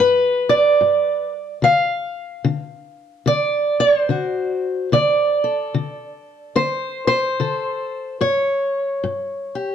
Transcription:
0.00 0.74 G2 medium
0.00 1.32 B4 loud
0.49 1.63 D5 loud
0.81 1.57 G2 medium
1.62 2.38 D3 medium
1.62 3.27 F5 loud
2.44 3.21 D3 medium
3.26 4.03 D3 medium
3.26 4.60 D5 loud
3.80 4.00 C#5 loud
4.00 5.44 C5 loud
4.09 4.85 D3 medium
4.09 4.89 F#4 soft
4.92 5.68 D3 medium
4.92 6.56 D5 loud
5.44 7.39 A4 medium
5.74 6.51 D3 medium
6.56 7.32 D3 medium
6.56 7.06 C5 loud
7.07 8.21 C5 loud
7.40 8.16 D3 medium
7.40 8.18 A4 medium
8.21 8.97 G2 medium
8.21 9.74 C#5 medium
9.04 9.74 G2 medium
9.55 9.74 G4 medium

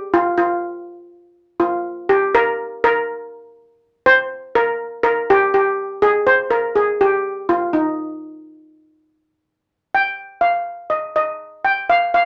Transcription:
0.00 0.15 G4 loud
0.14 0.36 F4 loud
0.38 0.84 F4 medium
1.60 2.06 F4 medium
2.09 2.35 G4 loud
2.35 2.83 A#4 loud
2.84 4.02 A#4 loud
4.06 4.56 C5 loud
4.55 5.02 A#4 loud
5.03 5.26 A#4 loud
5.30 5.52 G4 loud
5.54 6.04 G4 medium
6.02 6.27 G#4 loud
6.27 6.49 C5 loud
6.50 6.76 A#4 loud
6.75 6.86 G#4 medium
7.01 7.50 G4 medium
7.49 7.74 F4 medium
7.73 9.41 D#4 medium
9.95 10.45 G5 medium
10.41 10.87 F5 medium
10.90 11.15 D#5 medium
11.16 11.62 D#5 medium
11.65 11.88 G5 medium
11.90 12.13 F5 medium
12.14 12.25 F5 medium

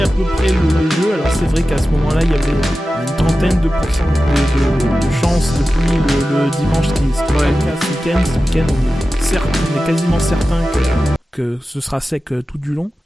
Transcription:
0.00 0.14 G1 loud
0.00 11.16 E3 medium
0.00 11.16 E4 medium
0.00 11.16 G4 medium
0.00 1.77 B4 loud
0.05 kick loud
0.05 closed hi-hat medium
0.27 0.34 E4 medium
0.27 0.34 B4 medium
0.27 0.34 E5 medium
0.38 0.58 B1 loud
0.38 closed hi-hat medium
0.48 closed hi-hat medium
0.59 0.79 D2 loud
0.70 closed hi-hat soft
0.92 snare loud
0.92 clap medium
0.92 closed hi-hat medium
1.02 closed hi-hat medium
1.24 1.33 B1 loud
1.24 1.31 E4 medium
1.24 1.31 B4 medium
1.24 1.31 E5 loud
1.35 1.76 E1 loud
1.35 closed hi-hat medium
1.46 kick medium
1.56 open hi-hat loud
1.78 2.19 E1 loud
1.78 5.22 D5 loud
1.78 kick loud
1.78 closed hi-hat medium
2.10 kick medium
2.10 closed hi-hat medium
2.21 2.52 E1 medium
2.21 closed hi-hat medium
2.43 closed hi-hat soft
2.54 2.73 F#1 loud
2.64 snare loud
2.64 clap medium
2.64 closed hi-hat medium
2.75 closed hi-hat medium
2.86 2.98 E4 medium
2.86 2.98 B4 medium
2.86 2.98 E5 medium
3.07 closed hi-hat medium
3.18 3.60 G1 loud
3.29 open hi-hat loud
3.51 kick loud
3.51 closed hi-hat medium
3.72 3.80 E4 medium
3.72 3.80 B4 medium
3.72 3.80 E5 medium
3.83 4.03 B1 loud
3.83 kick medium
3.83 closed hi-hat medium
3.94 closed hi-hat medium
4.05 4.24 D2 loud
4.15 closed hi-hat medium
4.26 4.68 B1 loud
4.37 snare loud
4.37 clap loud
4.37 closed hi-hat medium
4.48 closed hi-hat medium
4.59 snare medium
4.69 5.11 F#1 loud
4.80 closed hi-hat medium
4.80 high tom medium
4.91 5.03 E4 medium
4.91 5.03 B4 medium
4.91 5.03 E5 medium
4.91 high tom medium
5.02 open hi-hat loud
5.13 mid tom medium
5.23 5.65 E1 loud
5.23 8.67 B4 loud
5.23 kick loud
5.23 closed hi-hat medium
5.23 crash medium
5.23 ride medium
5.56 kick medium
5.56 closed hi-hat medium
5.66 5.97 E1 loud
5.66 closed hi-hat medium
5.66 ride soft
5.88 closed hi-hat medium
5.99 6.19 F#1 medium
6.10 snare loud
6.10 clap loud
6.10 closed hi-hat medium
6.10 ride medium
6.20 closed hi-hat medium
6.31 6.43 E4 medium
6.31 6.43 B4 medium
6.31 6.43 E5 medium
6.53 closed hi-hat medium
6.53 ride soft
6.64 7.05 G1 loud
6.74 open hi-hat loud
6.96 kick loud
6.96 closed hi-hat medium
6.96 ride medium
7.17 7.25 E4 medium
7.17 7.25 B4 medium
7.17 7.25 E5 medium
7.28 7.48 B1 loud
7.28 closed hi-hat medium
7.39 closed hi-hat medium
7.39 ride soft
7.50 7.70 D2 loud
7.61 closed hi-hat medium
7.82 snare loud
7.82 clap medium
7.82 closed hi-hat medium
7.82 ride medium
7.93 closed hi-hat medium
8.15 8.24 B1 loud
8.15 8.22 E4 medium
8.15 8.22 B4 medium
8.15 8.22 E5 loud
8.25 8.67 E1 loud
8.25 closed hi-hat medium
8.25 ride soft
8.36 kick medium
8.47 open hi-hat loud
8.69 9.10 E1 medium
8.69 11.16 D5 medium
8.69 kick loud
8.69 closed hi-hat medium
8.69 ride medium
9.01 kick medium
9.01 closed hi-hat medium
9.12 9.42 E1 medium
9.12 closed hi-hat medium
9.12 ride soft
9.33 closed hi-hat soft
9.44 9.64 F#1 loud
9.55 snare loud
9.55 clap medium
9.55 closed hi-hat medium
9.55 ride medium
9.66 closed hi-hat soft
9.76 9.88 E4 medium
9.76 9.88 B4 medium
9.76 9.88 E5 medium
9.98 closed hi-hat medium
9.98 ride medium
10.09 10.50 G1 loud
10.20 open hi-hat medium
10.41 kick loud
10.41 closed hi-hat medium
10.41 ride medium
10.63 10.70 E4 medium
10.63 10.70 B4 medium
10.63 10.70 E5 medium
10.74 10.94 B1 loud
10.74 closed hi-hat medium
10.84 closed hi-hat medium
10.84 ride soft
10.95 11.15 D2 loud
11.06 closed hi-hat soft

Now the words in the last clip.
à peu près le, le jeu. Alors c'est vrai qu'à ce moment-là, il y avait une trentaine de pourcents de, de, de chances de pluie le, le dimanche, ce qui, ce qui n'est Ouais. pas le cas ce week-end. Ce week-end, on est certes, on est quasiment certain que que ce sera sec euh, tout du long.